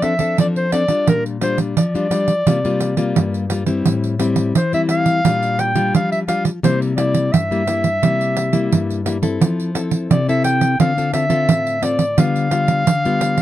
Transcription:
Already playing: nylon-string guitar F3
0.02 nylon-string guitar C4 D4 A4, clarinet E5, pandeiro
0.19 nylon-string guitar C4 D4 A4, pandeiro
0.38 nylon-string guitar F3, clarinet D5, pandeiro
0.56 clarinet C5, pandeiro
0.72 nylon-string guitar C4 D4 A4, clarinet D5, pandeiro
0.88 nylon-string guitar G3 D4 F4, pandeiro
1.07 nylon-string guitar A#2, clarinet A#4, pandeiro
1.26 pandeiro
1.41 nylon-string guitar G3 D4 F4, clarinet C5, pandeiro
1.58 pandeiro
1.77 nylon-string guitar F3, clarinet D5, pandeiro
1.95 nylon-string guitar G3 D4 F4, pandeiro
2.11 nylon-string guitar G3 D4 F4, pandeiro
2.28 pandeiro
2.47 nylon-string guitar C3 G3 A#3 F4, pandeiro
2.65 nylon-string guitar G3 A#3 F4, pandeiro
2.81 pandeiro
2.97 nylon-string guitar G3 A#3 F4, pandeiro
3.16 nylon-string guitar G2, pandeiro
3.34 pandeiro
3.50 nylon-string guitar G3 A#3 F4, pandeiro
3.66 nylon-string guitar G3 C4 E4, pandeiro
3.86 nylon-string guitar A2, pandeiro
4.04 pandeiro
4.19 nylon-string guitar G3 C4 E4, pandeiro
4.36 pandeiro
4.55 nylon-string guitar E3, clarinet C5, pandeiro
4.73 nylon-string guitar G3 C4 E4, clarinet E5, pandeiro
4.89 clarinet F5, pandeiro
5.06 pandeiro
5.25 nylon-string guitar A#2 G3 D4 F4, pandeiro
5.43 pandeiro
5.59 clarinet G5, pandeiro
5.75 nylon-string guitar G3 D4 F4, pandeiro
5.94 nylon-string guitar F3, clarinet F5, pandeiro
6.12 clarinet E5, pandeiro
6.28 nylon-string guitar G3 D4 F4, clarinet F5, pandeiro
6.45 pandeiro
6.63 nylon-string guitar C3 G3 A#3 E4, clarinet C5, pandeiro
6.82 pandeiro
6.97 nylon-string guitar G3 A#3 E4, clarinet D5, pandeiro
7.14 pandeiro
7.32 nylon-string guitar G2, clarinet E5, pandeiro
7.51 nylon-string guitar G3 A#3 E4, pandeiro
7.67 nylon-string guitar G3 A#3 E4, pandeiro
7.84 pandeiro
8.02 nylon-string guitar C3 G3 A#3 E4, pandeiro
8.21 pandeiro
8.37 pandeiro
8.53 nylon-string guitar G3 A#3 E4, pandeiro
8.72 nylon-string guitar G2, pandeiro
8.90 pandeiro
9.06 nylon-string guitar G3 A#3 E4, pandeiro
9.22 nylon-string guitar C4 E4 A4, pandeiro
9.41 nylon-string guitar F3, pandeiro
9.60 pandeiro
9.75 nylon-string guitar C4 E4 A4, pandeiro
9.91 pandeiro
10.11 nylon-string guitar C3, clarinet D5, pandeiro
10.28 nylon-string guitar C4 E4 A4, clarinet E5, pandeiro
10.44 clarinet G5, pandeiro
10.61 pandeiro
10.79 nylon-string guitar D3 C4 F4 A4, clarinet F5, pandeiro
10.98 nylon-string guitar C4 F4 A4, pandeiro
11.13 nylon-string guitar C4 F4 A4, clarinet E5, pandeiro
11.29 nylon-string guitar C4 F4 A4, pandeiro
11.49 nylon-string guitar A2, pandeiro
11.67 pandeiro
11.82 nylon-string guitar C4 F4 A4, clarinet D5, pandeiro
11.99 pandeiro
12.18 nylon-string guitar D3 G3 B3 F4, clarinet F5, pandeiro
12.36 pandeiro
12.51 nylon-string guitar G3 B3 F4, pandeiro
12.68 pandeiro
12.87 nylon-string guitar D3, pandeiro
13.05 nylon-string guitar G3 B3 F4, pandeiro
13.21 pandeiro
13.38 pandeiro

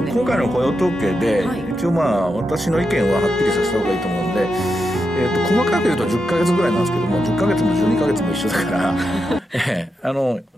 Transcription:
Already playing: grand piano F#1 F#3 A#3 C#4
0.10 cello B3
0.29 grand piano C#2
0.63 grand piano F#3, cello C#4
1.00 grand piano C#2
1.34 grand piano A#3
1.71 grand piano C#4
2.04 grand piano F#3
2.40 grand piano C#2
2.74 grand piano B1, cello G#4
3.11 grand piano F#3
3.48 grand piano A#3
3.84 grand piano D#4, cello F#4
4.21 grand piano F#3
4.59 grand piano F#2
4.94 grand piano F2, cello G#4
5.32 grand piano F3
5.68 grand piano G#3
6.03 grand piano B3, cello F4
6.40 grand piano F3
6.76 grand piano B2
7.11 grand piano A#1, cello D#4
7.47 grand piano F3
7.83 grand piano G#3
8.19 grand piano C#4, cello C#4
8.55 grand piano F3
8.91 grand piano F2
9.27 grand piano D#2, cello D#4

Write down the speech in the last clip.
えーあの今回の雇用統計で、はい一応まあ、私の意見ははっきりさせた方がいいと思うんで、えっ、と、細かく言うと10ヶ月ぐらいなんですけども、10ヶ月も12ヶ月も一緒だから、えーあの、